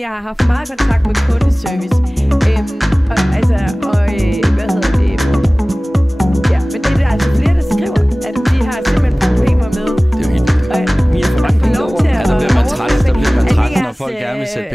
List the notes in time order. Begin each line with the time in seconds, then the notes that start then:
0.40 C#2 G#3 B3 C#4 E4 B4, kick, clap, muted conga, cabasa
0.55 cabasa
0.65 cabasa
0.80 G#1 C#4, clap, muted conga, cabasa
0.91 kick, cabasa
1.05 G#3, muted conga
1.16 C#2, clap, cabasa
1.30 muted conga, high conga, cabasa
1.41 G#1 C#4, kick, high conga, cabasa
1.55 cabasa
1.66 F#3, muted conga, high conga, low conga, cabasa
1.81 cabasa
1.91 B3, kick, muted conga, cabasa
2.06 cabasa
2.17 C#2, muted conga, high conga, cabasa
2.31 C#4, cabasa
2.41 C#2, kick, clap, muted conga, cabasa
2.56 G#3, cabasa
2.68 cabasa
2.81 G#1, clap, muted conga, cabasa
2.92 C#4, kick, cabasa
3.07 muted conga
3.17 C#2 F#3, clap, low conga, cabasa
3.32 muted conga, high conga, cabasa
3.43 B3, kick, cabasa
3.57 C#2, cabasa
3.67 muted conga, high conga, low conga, cabasa
3.82 C#4, high conga, cabasa
3.93 kick, muted conga, cabasa
4.08 G#3, high conga, cabasa
4.18 G#1, muted conga, cabasa
4.32 high conga, cabasa
4.44 C#2 C#4, kick, clap, muted conga, cabasa
4.59 cabasa
4.69 F#3, cabasa
4.83 G#1, clap, muted conga, cabasa
4.94 B3, kick, cabasa
5.08 muted conga
5.19 C#2, clap, cabasa
5.33 C#4, muted conga, high conga, cabasa
5.43 G#1, kick, high conga, cabasa
5.59 G#3, cabasa
5.69 muted conga, high conga, low conga, cabasa
5.84 cabasa
5.95 C#4, kick, muted conga, cabasa
6.09 cabasa
6.19 C#2 F#3, muted conga, high conga, cabasa
6.34 cabasa
6.44 C#2 B3, kick, clap, muted conga, cabasa
6.60 cabasa
6.70 cabasa
6.85 G#1 C#4, clap, muted conga, cabasa
6.95 kick, cabasa
7.09 G#3, muted conga, cabasa
7.20 C#2, clap, low conga, cabasa
7.35 muted conga, high conga, cabasa
7.46 C#4, kick, cabasa
7.61 cabasa
7.70 G#3, muted conga, high conga, low conga, cabasa
7.86 high conga, cabasa
7.96 C#2 G#4, kick, muted conga, cabasa
8.11 high conga, cabasa
8.22 muted conga, cabasa
8.36 B3, high conga, cabasa
8.46 B1 A3 D4 F#4, kick, clap, muted conga, cabasa
8.61 A3, cabasa
8.72 cabasa
8.86 F#1, clap, muted conga, cabasa
8.97 D4, kick, cabasa
9.11 muted conga
9.22 B1 F#3, clap, cabasa
9.37 muted conga, high conga, cabasa
9.47 F#1 B3, kick, high conga, cabasa
9.62 cabasa
9.73 muted conga, high conga, low conga, cabasa
9.87 D4, cabasa
9.97 kick, muted conga, cabasa
10.12 A3, cabasa
10.23 B1, muted conga, high conga, cabasa
10.38 cabasa
10.48 B1 D4, kick, clap, muted conga, cabasa
10.63 cabasa
10.74 F#3, cabasa
10.88 F#1, clap, muted conga, cabasa
10.99 B3, kick, cabasa
11.13 muted conga
11.24 B1, clap, low conga, cabasa
11.37 D4, muted conga, high conga, cabasa
11.49 kick, cabasa
11.63 B1 A3, cabasa
11.73 muted conga, high conga, low conga, cabasa
11.88 high conga, cabasa
11.99 D4, kick, muted conga, cabasa
12.13 high conga, cabasa
12.24 F#1 F#3, muted conga, cabasa
12.39 high conga, cabasa
12.50 B1 B3, kick, clap, muted conga, cabasa
12.65 cabasa
12.75 cabasa
12.89 F#1 D4, clap, muted conga, cabasa
13.00 kick, cabasa
13.14 A3, muted conga
13.25 B1, clap, cabasa
13.40 muted conga, high conga, cabasa
13.50 F#1 D4, kick, high conga, cabasa
13.66 cabasa
13.75 F#3, muted conga, high conga, low conga, cabasa